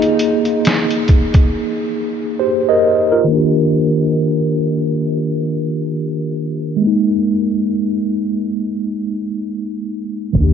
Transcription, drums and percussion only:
0.02 closed hi-hat
0.19 closed hi-hat
0.45 closed hi-hat
0.65 snare, closed hi-hat
0.91 closed hi-hat
1.08 kick, closed hi-hat
1.34 kick, closed hi-hat
10.34 kick, closed hi-hat

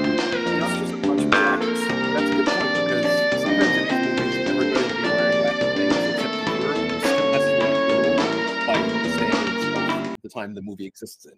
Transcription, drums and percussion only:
0.04 kick, ride
0.18 snare, ride
0.32 kick, ride
0.46 hi-hat pedal
0.61 snare, ride
0.74 ride
0.89 ride
1.03 kick, hi-hat pedal
1.18 ride
1.32 snare, ride
1.47 ride
1.61 hi-hat pedal
1.75 ride
1.90 kick, ride
2.04 ride
2.17 hi-hat pedal
2.32 kick, ride
2.46 snare, ride
2.60 kick, ride
2.74 hi-hat pedal
2.89 ride
3.03 ride
3.17 ride
3.31 kick, hi-hat pedal
3.46 ride
3.61 snare, ride
3.75 ride
3.89 hi-hat pedal
4.03 ride
4.17 kick, ride
4.32 ride
4.46 kick, hi-hat pedal
4.61 ride
4.75 snare, ride
4.89 kick, ride
5.04 hi-hat pedal
5.18 ride
5.32 ride
5.47 ride
5.61 kick, hi-hat pedal
5.76 ride
5.90 snare, ride
6.05 snare, ride
6.19 hi-hat pedal
6.33 ride
6.47 kick, ride
6.61 ride
6.75 hi-hat pedal
6.89 kick, ride
7.04 snare, ride
7.18 kick, snare, ride
7.32 hi-hat pedal
7.46 ride
7.60 ride
7.75 ride
7.89 kick, snare, hi-hat pedal
8.03 ride
8.18 snare, ride
8.32 ride
8.47 hi-hat pedal
8.61 ride
8.74 kick, ride
8.89 ride
9.03 hi-hat pedal
9.18 kick, ride
9.32 snare, ride
9.47 kick, ride
9.61 hi-hat pedal
9.75 ride
9.90 ride
10.04 ride

